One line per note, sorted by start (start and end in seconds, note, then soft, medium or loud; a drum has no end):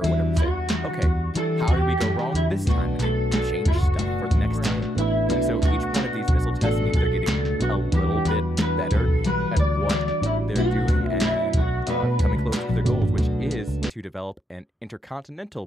0.00 0.37 E3 loud
0.00 0.39 E4 medium
0.04 0.82 E2 loud
0.04 0.37 G3 loud
0.04 0.37 D4 loud
0.04 0.35 F#4 loud
0.04 closed hi-hat medium
0.36 0.68 G3 medium
0.36 0.70 D4 soft
0.36 0.69 F#4 medium
0.36 1.37 F#4 loud
0.36 kick medium
0.36 clap medium
0.36 closed hi-hat medium
0.69 1.02 E3 medium
0.69 1.03 G3 medium
0.69 1.02 D4 medium
0.69 1.00 F#4 medium
0.69 snare loud
0.69 clap medium
0.69 closed hi-hat loud
1.01 1.29 E2 medium
1.01 1.33 G3 soft
1.01 1.34 D4 soft
1.01 1.35 F#4 medium
1.01 kick medium
1.01 closed hi-hat medium
1.34 1.67 E3 medium
1.34 1.62 E3 loud
1.34 1.68 G3 medium
1.34 1.67 D4 medium
1.34 1.69 F#4 loud
1.34 1.70 A4 medium
1.34 closed hi-hat medium
1.68 1.95 E2 loud
1.68 2.00 G3 soft
1.68 2.01 D4 medium
1.68 2.31 G4 medium
1.68 kick medium
1.68 closed hi-hat medium
2.00 2.15 F#2 medium
2.00 2.33 E3 medium
2.00 2.34 G3 medium
2.00 2.33 D4 medium
2.00 snare loud
2.00 clap loud
2.00 closed hi-hat medium
2.19 snare soft
2.32 2.47 E2 loud
2.32 2.67 G3 soft
2.32 2.67 D4 soft
2.32 2.45 E4 medium
2.32 2.66 F#4 medium
2.32 closed hi-hat medium
2.50 2.69 G2 medium
2.66 2.93 B1 medium
2.66 2.99 B2 medium
2.66 3.51 A3 medium
2.66 3.00 A3 loud
2.66 3.51 B3 medium
2.66 3.52 D4 medium
2.66 3.00 D4 medium
2.66 3.52 F#4 medium
2.66 2.97 F#4 loud
2.66 2.78 F#4 loud
2.66 3.52 B4 medium
2.66 kick loud
2.66 closed hi-hat medium
2.98 3.52 B1 loud
2.98 3.32 A3 soft
2.98 3.33 D4 soft
2.98 3.32 F#4 medium
2.98 3.34 A4 loud
2.98 clap medium
2.98 closed hi-hat medium
3.32 3.65 B2 medium
3.32 3.66 A3 medium
3.32 3.66 D4 medium
3.32 3.64 F#4 medium
3.32 3.67 A4 medium
3.32 snare loud
3.32 clap medium
3.32 closed hi-hat loud
3.65 4.18 F#1 medium
3.65 3.97 A3 medium
3.65 3.97 D4 soft
3.65 3.98 F#4 soft
3.65 5.02 F#4 medium
3.65 kick loud
3.65 closed hi-hat medium
3.83 kick medium
3.97 4.30 B2 medium
3.97 4.31 A3 medium
3.97 4.31 D4 medium
3.97 4.29 F#4 medium
3.97 closed hi-hat medium
4.30 4.84 A1 medium
4.30 4.65 D4 soft
4.30 4.64 F#4 medium
4.30 kick medium
4.30 closed hi-hat medium
4.35 4.64 A3 medium
4.64 4.97 B2 medium
4.64 4.97 A3 medium
4.64 4.96 D4 medium
4.64 4.94 F#4 medium
4.64 snare loud
4.64 clap medium
4.64 closed hi-hat medium
4.82 snare soft
4.95 5.30 A1 medium
4.95 5.17 A3 medium
4.95 5.29 A3 soft
4.95 5.18 B3 medium
4.95 5.18 D4 medium
4.95 5.30 D4 medium
4.95 5.29 F#4 medium
4.95 5.18 F#4 medium
4.95 5.19 B4 medium
4.95 closed hi-hat medium
4.99 5.66 E4 medium
5.29 6.08 B1 medium
5.29 5.62 B2 medium
5.29 6.14 A3 medium
5.29 5.63 A3 loud
5.29 6.14 B3 medium
5.29 6.14 D4 medium
5.29 5.63 D4 medium
5.29 6.15 F#4 medium
5.29 5.61 F#4 loud
5.29 6.15 B4 medium
5.29 closed hi-hat medium
5.62 5.96 A3 medium
5.62 5.96 D4 medium
5.62 5.95 F#4 medium
5.62 6.59 F#4 loud
5.62 kick medium
5.62 clap medium
5.62 closed hi-hat medium
5.95 6.28 B2 medium
5.95 6.29 A3 medium
5.95 6.29 D4 medium
5.95 snare loud
5.95 clap medium
5.95 closed hi-hat loud
5.99 6.27 F#4 medium
6.28 6.55 B1 loud
6.28 6.61 A3 medium
6.28 6.62 D4 medium
6.28 6.61 F#4 medium
6.28 kick loud
6.28 closed hi-hat medium
6.61 6.88 A1 loud
6.61 6.94 B2 medium
6.61 6.95 A3 medium
6.61 6.95 D4 medium
6.61 6.93 F#4 loud
6.61 6.95 A4 medium
6.61 closed hi-hat medium
6.94 7.21 B1 medium
6.94 7.28 D4 medium
6.94 7.27 F#4 medium
6.94 7.62 A4 loud
6.94 kick medium
6.94 closed hi-hat medium
6.98 7.26 A3 soft
7.27 7.54 C#2 loud
7.27 7.60 B2 medium
7.27 7.60 A3 medium
7.27 7.60 D4 medium
7.27 7.58 F#4 medium
7.27 snare loud
7.27 clap loud
7.27 closed hi-hat medium
7.45 snare soft
7.59 7.87 B1 loud
7.59 7.81 A3 medium
7.59 7.93 A3 soft
7.59 7.81 B3 medium
7.59 7.81 D4 medium
7.59 7.93 D4 medium
7.59 7.93 F#4 medium
7.59 7.82 F#4 medium
7.59 7.71 F#4 medium
7.59 7.82 B4 medium
7.59 closed hi-hat medium
7.91 8.19 E2 medium
7.91 8.26 E3 medium
7.91 8.76 G3 medium
7.91 8.26 G3 medium
7.91 8.77 D4 medium
7.91 8.26 D4 medium
7.91 8.77 E4 medium
7.91 8.28 G4 medium
7.91 8.78 B4 medium
7.91 8.77 F#5 medium
7.91 kick loud
7.91 closed hi-hat medium
8.25 8.78 E2 medium
8.25 8.57 G3 soft
8.25 8.58 D4 medium
8.25 8.58 F#4 medium
8.25 8.37 B4 loud
8.25 clap medium
8.25 closed hi-hat medium
8.57 8.91 E3 medium
8.57 8.91 G3 medium
8.57 8.91 D4 medium
8.57 8.89 F#4 medium
8.57 snare loud
8.57 clap medium
8.57 closed hi-hat loud
8.62 8.94 B4 loud
8.90 9.44 B1 medium
8.90 9.24 D4 soft
8.90 9.24 F#4 medium
8.90 kick loud
8.90 closed hi-hat medium
8.94 9.24 G3 soft
8.94 9.26 A4 medium
9.08 kick medium
9.23 9.57 E3 medium
9.23 9.57 G3 medium
9.23 9.57 D4 medium
9.23 9.55 F#4 medium
9.23 9.59 B4 medium
9.23 closed hi-hat medium
9.56 10.10 D2 medium
9.56 9.89 G3 medium
9.56 9.90 D4 medium
9.56 9.90 F#4 medium
9.56 9.91 D5 loud
9.56 kick medium
9.56 closed hi-hat medium
9.89 10.22 E3 medium
9.89 10.23 G3 medium
9.89 10.23 D4 medium
9.89 10.21 F#4 medium
9.89 10.25 D5 loud
9.89 snare loud
9.89 clap medium
9.89 closed hi-hat loud
10.08 snare soft
10.21 10.49 A1 loud
10.21 10.43 G3 medium
10.21 10.43 D4 medium
10.21 10.56 D4 medium
10.21 10.44 E4 medium
10.21 10.55 F#4 medium
10.21 10.44 F#4 medium
10.21 10.44 D5 medium
10.21 closed hi-hat medium
10.26 10.56 G3 soft
10.26 10.34 E4 medium
10.54 11.34 B1 loud
10.54 10.88 B2 medium
10.54 11.39 A3 medium
10.54 10.89 A3 medium
10.54 11.40 B3 medium
10.54 11.40 D4 medium
10.54 10.89 D4 medium
10.54 11.40 F#4 medium
10.54 10.87 F#4 medium
10.54 11.08 F#4 loud
10.54 11.41 B4 medium
10.54 closed hi-hat medium
10.88 11.21 A3 soft
10.88 11.22 D4 medium
10.88 11.21 F#4 medium
10.88 kick loud
10.88 clap medium
10.88 closed hi-hat medium
11.08 11.24 E4 loud
11.20 11.54 B2 medium
11.20 11.55 A3 medium
11.20 11.54 D4 medium
11.20 11.52 F#4 medium
11.20 snare loud
11.20 clap medium
11.20 closed hi-hat loud
11.24 11.57 E4 medium
11.53 11.81 B1 loud
11.53 11.87 A3 soft
11.53 11.88 D4 medium
11.53 11.86 F#4 medium
11.53 kick loud
11.53 closed hi-hat medium
11.57 11.90 F#4 medium
11.87 12.20 B2 medium
11.87 12.21 A3 medium
11.87 12.21 D4 medium
11.87 12.19 F#4 loud
11.87 12.83 B4 medium
11.87 closed hi-hat medium
12.03 12.17 B2 loud
12.19 12.33 B1 medium
12.19 12.54 D4 medium
12.19 12.53 F#4 medium
12.19 kick medium
12.19 closed hi-hat medium
12.24 12.53 A3 medium
12.36 12.50 C#2 loud
12.53 12.86 B2 medium
12.53 12.86 A3 medium
12.53 12.86 D4 medium
12.53 12.84 F#4 medium
12.53 snare medium
12.53 clap medium
12.53 closed hi-hat loud
12.69 12.83 B1 medium
12.69 high tom medium
12.84 12.99 G1 medium
12.84 13.06 A3 medium
12.84 13.06 B3 medium
12.84 13.07 D4 medium
12.84 13.18 D4 medium
12.84 13.18 F#4 medium
12.84 13.07 F#4 medium
12.84 13.08 D5 medium
12.84 closed hi-hat medium
12.84 mid tom loud
12.89 13.18 A3 medium
13.02 13.15 A1 loud
13.02 floor tom loud
13.16 13.58 B1 medium
13.16 13.51 B2 medium
13.16 13.60 A3 medium
13.16 13.52 A3 medium
13.16 13.60 D4 medium
13.16 13.51 D4 medium
13.16 13.61 F#4 medium
13.16 13.49 F#4 medium
13.16 13.61 B4 medium
13.16 kick medium
13.16 closed hi-hat medium
13.50 13.83 A3 soft
13.50 13.84 D4 soft
13.50 13.84 F#4 medium
13.50 closed hi-hat medium
13.68 13.90 C#2 medium
13.82 13.90 B2 medium
13.82 13.90 A3 medium
13.82 13.90 D4 medium
13.82 13.90 F#4 medium
13.82 13.90 B4 medium
13.82 snare medium
13.82 closed hi-hat medium